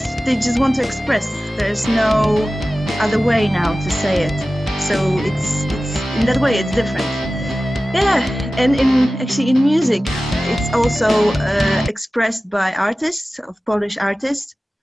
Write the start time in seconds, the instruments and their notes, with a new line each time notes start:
Already playing: picked electric bass D1
0.05 lead electric guitar F5, kick
0.18 kick
0.30 picked electric bass D1, china
0.57 picked electric bass D1, lead electric guitar G5, kick
0.81 picked electric bass D1, lead electric guitar F5, snare, china
1.06 picked electric bass A1, lead electric guitar C5
1.34 picked electric bass A1, china
1.60 picked electric bass C2, kick
1.85 picked electric bass G1, distorted electric guitar G2 D3 G3, lead electric guitar D5, china
2.11 distorted electric guitar G2 D3, kick
2.24 kick
2.36 picked electric bass G1, distorted electric guitar G2 D3, lead electric guitar E5, china
2.62 picked electric bass G1, distorted electric guitar G2 D3, kick
2.87 picked electric bass G1, distorted electric guitar G2 D3 G3, lead electric guitar F5, snare, china
3.12 picked electric bass D1, distorted electric guitar G2 D3
3.38 picked electric bass G1, distorted electric guitar G2 D3, lead electric guitar G5, china
3.64 picked electric bass G1, distorted electric guitar G2 D3, kick
3.88 picked electric bass G1, distorted electric guitar G2 D3 G3, lead electric guitar E5, kick, china
4.16 distorted electric guitar G2 D3, kick
4.29 kick
4.41 picked electric bass G1, distorted electric guitar G2 D3, lead electric guitar D5, china
4.66 picked electric bass G1, distorted electric guitar G2 D3 G3, lead electric guitar G5, kick
4.92 picked electric bass G1, distorted electric guitar G2 D3, snare, china
5.17 picked electric bass D1, distorted electric guitar G2 D3, lead electric guitar C5
5.43 picked electric bass G1, distorted electric guitar G2 D3, china
5.69 picked electric bass G1, distorted electric guitar G2 D3, kick
5.94 picked electric bass C2, distorted electric guitar C3 G3 C4, lead electric guitar D5, kick, china
6.21 distorted electric guitar C3 G3, lead electric guitar E5, kick
6.35 kick
6.47 picked electric bass C2, distorted electric guitar C3 G3, china
6.72 picked electric bass C2, distorted electric guitar C3 G3, lead electric guitar E5, kick
6.98 picked electric bass C2, distorted electric guitar C3 G3 C4, snare, china
7.23 picked electric bass G1, distorted electric guitar C3 G3
7.49 picked electric bass C2, distorted electric guitar C3 G3, china
7.75 picked electric bass C2, distorted electric guitar C3 G3, kick
8.00 picked electric bass C2, distorted electric guitar C3 G3 C4, kick, china
8.26 distorted electric guitar C3 G3, kick
8.40 kick
8.52 picked electric bass C2, distorted electric guitar C3 G3, china
8.78 picked electric bass C#2, distorted electric guitar C3 G3 C4, kick
9.03 distorted electric guitar C3 G3
9.29 distorted electric guitar C3 G3
9.55 distorted electric guitar C3 G3
9.81 distorted electric guitar C3 G3
10.06 picked electric bass D1, distorted electric guitar D2, kick, crash, china
10.32 picked electric bass F1, distorted electric guitar F2, lead electric guitar F5, kick
10.58 picked electric bass D1, distorted electric guitar D2, kick, china
10.84 picked electric bass D1, distorted electric guitar D2, lead electric guitar F5, kick
10.95 lead electric guitar D5
11.09 picked electric bass A#1, distorted electric guitar A#2, lead electric guitar D5, snare, china
11.35 picked electric bass D1, distorted electric guitar D2, kick
11.60 picked electric bass D1, distorted electric guitar D2, kick, china
11.85 distorted electric guitar D2, kick